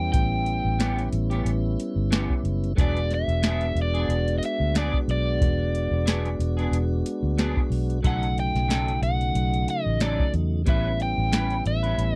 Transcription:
Already playing: E2 G3 B3 C#4 E4 G5
0.12 A1 G5, kick, closed hi-hat
0.46 closed hi-hat
0.65 A1
0.79 E3 B3 C#4 G4, snare, closed hi-hat
0.99 closed hi-hat
1.13 A1, closed hi-hat
1.30 B3 C#4 G4, closed hi-hat
1.45 A1, closed hi-hat
1.80 closed hi-hat
1.96 G1
2.11 E3 B3 C#4 G4, snare, closed hi-hat
2.30 kick
2.43 F#1, closed hi-hat
2.64 closed hi-hat
2.75 E1 F#3 G#3 B3 D4 G#4, kick, closed hi-hat
2.79 F#4 D5
2.97 closed hi-hat
3.11 E5, snare, closed hi-hat
3.28 E1, closed hi-hat
3.42 F#3 B3 D4 G#4, snare, closed hi-hat
3.61 closed hi-hat
3.75 E1, closed hi-hat
3.82 D5
3.94 B3 D4 G#4, closed hi-hat
4.09 E1, closed hi-hat
4.28 closed hi-hat
4.38 D#5
4.43 E5, closed hi-hat
4.60 D2
4.74 F#3 B3 D4 G#4 D5, snare, closed hi-hat
4.93 kick
5.08 B1 D5, closed hi-hat
5.41 E1, kick, closed hi-hat
5.75 closed hi-hat
5.91 E1
6.06 F#3 B3 D4 G#4, snare, closed hi-hat
6.25 closed hi-hat
6.39 E1, closed hi-hat
6.57 B3 D4 G#4, closed hi-hat
6.71 E1, closed hi-hat
7.06 closed hi-hat
7.23 D2
7.38 F#3 B3 D4 G#4, snare, closed hi-hat
7.57 kick
7.70 B1, open hi-hat
7.90 closed hi-hat
8.01 B1 C#3 F#3 A3 C#4 D#4, kick, closed hi-hat
8.05 A4 F#5
8.23 closed hi-hat
8.38 G5, closed hi-hat
8.55 B1, snare, closed hi-hat
8.68 F#3 C#4 D#4 A4, snare, closed hi-hat
8.88 closed hi-hat
9.02 B1 F#5, closed hi-hat
9.21 closed hi-hat
9.35 B1, closed hi-hat
9.54 closed hi-hat
9.68 D#5, closed hi-hat
9.86 A1
10.00 F#3 C#4 D#4 A4 D5, snare, closed hi-hat
10.19 kick
10.34 E2, closed hi-hat
10.64 A1 G3 B3 C#4 E4 B4, kick, closed hi-hat
10.69 E5
11.00 G5, closed hi-hat
11.18 A1
11.32 G3 C#4 E4 B4, snare, closed hi-hat
11.50 closed hi-hat
11.66 A1 E5, closed hi-hat
11.83 C#4 E4 B4, closed hi-hat
11.98 A1, closed hi-hat

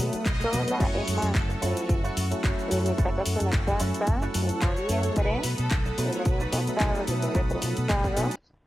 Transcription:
Already playing: F#3 A3 F#5 B5 D#6
0.00 A3 B3 D#4 B4
0.13 F#3, muted fingered electric bass stroke, closed hi-hat, cabasa, shaker
0.25 B1 F#3 D#5, kick, clap, closed hi-hat, cabasa, shaker
0.40 A3, high bongo, cabasa, shaker
0.52 B2 D#3 F#3 A3 B3 D#4 C#5, open hi-hat, high conga, low conga, cabasa, shaker
0.67 B3, closed hi-hat, cabasa, shaker
0.79 F#1 F#3 A3 C#4 E4 F#4 A4 C#5 F#5 C#6 E6, kick, closed hi-hat, crash, shaker
1.08 F#2, open hi-hat, shaker
1.22 F#2, closed hi-hat, shaker
1.35 F#1 A4, muted clean electric guitar stroke, kick, clap, closed hi-hat, shaker
1.49 muted clean electric guitar stroke, shaker
1.61 F#2 F#3 A3 C#4 E4 F#4 A4 C#5, open hi-hat, shaker
1.77 closed hi-hat, shaker
1.89 F#1, kick, closed hi-hat, shaker
2.04 E4 F#4 A4 C#5, shaker
2.17 F#2, open hi-hat, shaker
2.31 F#3 A3 C#4 E4 A4, muted fingered electric bass stroke, closed hi-hat, shaker
2.43 F#1 F#3 A3 C#4 E4 F#4 A4 C#5, kick, clap, closed hi-hat, shaker
2.59 shaker
2.70 F#2 F#3 A3 C#4 E4 A4, open hi-hat, shaker
2.86 closed hi-hat, shaker
2.98 F#1 E4 F#4 A4 C#5, kick, closed hi-hat, shaker
3.26 F#2, open hi-hat, shaker
3.40 F#2, closed hi-hat, shaker
3.53 F#1, muted clean electric guitar stroke, kick, clap, closed hi-hat, shaker
3.67 muted clean electric guitar stroke, kick, shaker
3.80 F#2 F#3 A3 C#4 E4 F#4 A4 C#5 G#5, open hi-hat, shaker
3.94 closed hi-hat, shaker
4.07 F#1, kick, closed hi-hat, shaker
4.22 E4 F#4 A4 C#5, shaker
4.34 F#2 F#3 A3 C#4 E4 A4 A5, open hi-hat, shaker
4.49 muted fingered electric bass stroke, closed hi-hat, shaker
4.62 F#1 E4 F#4 A4 C#5 F#5, kick, clap, closed hi-hat, shaker
4.77 shaker
4.89 F#2 F#3 A3 C#4 E4 B4 E5, open hi-hat, shaker
5.03 F#3 A3 B3 D#4 A4, closed hi-hat, shaker
5.16 B1 D#4 F#4 A4 B4 B5 D#6, kick, closed hi-hat, shaker
5.43 B2, open hi-hat, shaker
5.58 B2 A4, closed hi-hat, shaker
5.71 B1, muted clean electric guitar stroke, kick, clap, closed hi-hat, shaker
5.86 muted clean electric guitar stroke, shaker
5.97 B2 F#3 A3 B3 D#4 F#4 A4 B4, open hi-hat, shaker
6.13 C#5, closed hi-hat, shaker
6.25 B1 B4, kick, closed hi-hat, shaker
6.40 D#4 F#4 A4 B4, shaker
6.52 B2, open hi-hat, shaker
6.67 F#3 A3 B3 D#4 A4, muted fingered electric bass stroke, closed hi-hat, shaker
6.80 B1 F#3 A3 B3 D#4 F#4 A4 B4, kick, clap, closed hi-hat, shaker
6.95 shaker
7.07 B2 F#3 A3 B3 D#4 A4, open hi-hat, shaker
7.22 closed hi-hat, shaker
7.35 B1 D#4 F#4 A4 B4, kick, closed hi-hat, shaker
7.50 shaker
7.62 B2, open hi-hat, shaker
7.77 B2, closed hi-hat, shaker
7.89 B1, muted clean electric guitar stroke, kick, clap, closed hi-hat, shaker
8.04 muted clean electric guitar stroke, kick, shaker
8.16 B2 F#3 A3 B3 D#4 F#4 A4 B4 G#5, open hi-hat, shaker
8.31 closed hi-hat, shaker

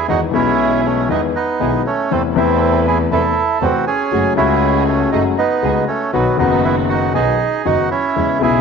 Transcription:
0.08 E2 D#3 E3 G#3 B3 D#4 E4 F#4 G#4
0.31 B1 B2 E3 G#3 B3 C#4 E4 G#4
0.36 E4
0.85 A3 C#4
1.09 E2 D#3 E3 G#3 B3 D#4 E4 G#4
1.35 B3 D#4
1.60 B1 B2 D#3 G#3 B3 D#4 E4 G#4
1.86 A3 C#4
2.11 E2 C3 E3 A3 B3 C4 E4 A4 B4
2.34 E2 C3 E3 A3 C4 E4 A4 B4
2.87 E4 G#4
3.11 E2 C3 E3 A3 B3 C4 E4 A4 B4
3.61 E2 C3 E3 A3 B3 C4 E4 F#4 A4 B4
3.87 C#4 G#4
4.11 F#1 F#2 C#3 F#3 G#3 A3 F#4 G#4
4.36 C#2 C#3 G#3 A3 C#4 E4 F#4 G#4
4.87 A3 C#4
5.12 F#1 F#2 C#3 F#3 G#3 A3 D#4 F#4 G#4
5.38 B3 D#4
5.62 C#2 C#3 G#3 A3 F#4 G#4
5.88 A3 C#4
6.13 B1 B2 D#3 F#3 B3 D#4 F#4
6.37 F#1 F#2 D#3 F#3 B3 D#4 F#4
6.41 F#4
6.64 B3 E4
6.89 D#4 F#4
7.14 B1 B2 D#3 F#3 B3 D#4 F#4 G#4
7.65 F#1 F#2 D#3 F#3 B3 D#4 F#4
7.91 C#4 E4
8.16 E2 C#3 E3 G#3 B3 C#4 E4
8.39 B1 B2 C#3 G#3 B3 C#4 E4 G#4

